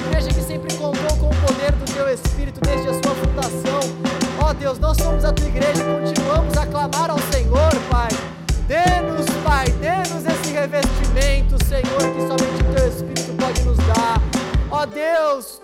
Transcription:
Already playing: reed electric piano E3 E4 G4 C5
0.13 kick
0.30 kick, closed hi-hat
0.69 closed hi-hat
0.93 snare
1.09 analog synth bass B1, closed hi-hat
1.30 analog synth bass E2, snare
1.47 snare, closed hi-hat
1.69 kick
1.87 snare, closed hi-hat
2.25 analog synth bass E1, kick, closed hi-hat
2.62 reed electric piano E3 E4 G4, kick, closed hi-hat
2.68 reed electric piano C5
3.03 snare, closed hi-hat
3.24 kick
3.42 closed hi-hat
3.65 snare
3.81 closed hi-hat
4.04 snare
4.21 snare, closed hi-hat
4.41 kick
4.81 analog synth bass A1
4.98 analog synth bass E1, reed electric piano E3 E4 G4 D5, closed hi-hat
5.37 analog synth bass E1, kick, closed hi-hat
5.60 snare
5.74 reed electric piano E3 E4, closed hi-hat
5.78 reed electric piano G4 D5
6.16 snare, closed hi-hat
6.36 kick
6.54 kick, closed hi-hat
6.93 closed hi-hat
7.16 snare
7.32 analog synth bass B1, closed hi-hat
7.54 analog synth bass E2, snare
7.71 snare, closed hi-hat
7.92 kick
8.10 snare, closed hi-hat
8.49 analog synth bass E1, kick, closed hi-hat
8.85 reed electric piano E3 E4, kick, closed hi-hat
8.90 reed electric piano G4 D5
9.27 snare, closed hi-hat
9.47 kick
9.66 kick, closed hi-hat
10.05 closed hi-hat
10.28 snare
10.43 closed hi-hat
10.83 analog synth bass E1, snare, closed hi-hat
11.04 closed hi-hat
11.21 closed hi-hat
11.60 analog synth bass E1, kick, closed hi-hat
11.83 snare
11.98 reed electric piano E3 E4 G4, closed hi-hat
12.04 reed electric piano C5
12.38 snare, closed hi-hat
12.60 kick
12.77 kick, closed hi-hat
13.16 closed hi-hat
13.39 snare
13.55 analog synth bass B1, closed hi-hat
13.77 analog synth bass E2, snare
13.95 snare, closed hi-hat
14.16 kick
14.33 snare, closed hi-hat
14.54 kick

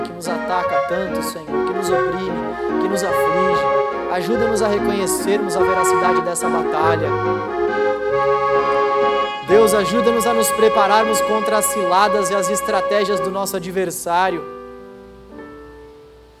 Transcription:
0.24 steel-string acoustic guitar G#3 A#3 C#4 F4, accordion A#4 D#5
0.46 accordion A#4 C#5
0.65 upright bass D#2, accordion C#5
0.69 accordion F5
0.89 accordion C5 D#5
1.06 steel-string acoustic guitar F#3 A#3 C#4 D#4, accordion A#4
1.12 accordion C#5
1.47 steel-string acoustic guitar F#3 A#3 C#4 D#4
1.51 accordion F#4 A#4
1.70 accordion F4 G#4
1.87 upright bass C2, accordion F#4
1.91 accordion C5
2.09 accordion F#4 A#4
2.27 steel-string acoustic guitar F#3 A#3 C4 D#4, accordion D#4 G#4
2.49 accordion F4 G#4
2.68 steel-string acoustic guitar F#3 A#3 C4 D#4, accordion D#4 F#4
2.90 accordion C5 D#5
3.08 upright bass C#2, accordion G#4 C#5
3.50 steel-string acoustic guitar G#3 C4 C#4 F4
3.90 steel-string acoustic guitar G#3 C4 C#4 F4, accordion F4 A#4
4.14 accordion F4 G#4
4.33 upright bass A#1, accordion G#4 C5
4.56 accordion F#4 A#4
4.75 steel-string acoustic guitar G#3 A#3 C#4 F4, accordion F4 G#4
4.96 accordion D#4 F#4
5.15 accordion C#4 F4
5.19 steel-string acoustic guitar G#3 A#3 C#4 F4, accordion D#4
5.27 accordion C#4 F4
5.39 accordion F4 G#4
5.59 upright bass D#2, accordion F#4 A#4
6.01 steel-string acoustic guitar A#3 C#4 D#4 F#4
6.40 steel-string acoustic guitar A#3 C#4 D#4 F#4, accordion F#4 A#4
6.63 accordion F4 G#4
6.82 upright bass G#1, accordion G#4 C5
6.96 accordion C5
7.03 accordion F#4 A#4
7.25 steel-string acoustic guitar G#3 C4 D#4 F#4
7.47 accordion F4 G#4
7.67 steel-string acoustic guitar G#3 C4 D#4 F#4, accordion G#4 C5
7.99 accordion G#4 C5
8.09 upright bass C#2, accordion G#4 C#5
8.53 steel-string acoustic guitar G#3 C4 C#4 F4, violin F4
8.88 violin F#4
9.00 steel-string acoustic guitar G#3 C4 C#4 F4, violin G#4
9.46 upright bass C#2, steel-string acoustic guitar G#3 C#4, violin G#4, accordion C#5
9.51 steel-string acoustic guitar F4

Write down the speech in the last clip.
que nos ataca tanto, Senhor, que nos oprime, que nos aflige. Ajuda-nos a reconhecermos a veracidade dessa batalha. Deus, ajuda-nos a nos prepararmos contra as ciladas e as estratégias do nosso adversário.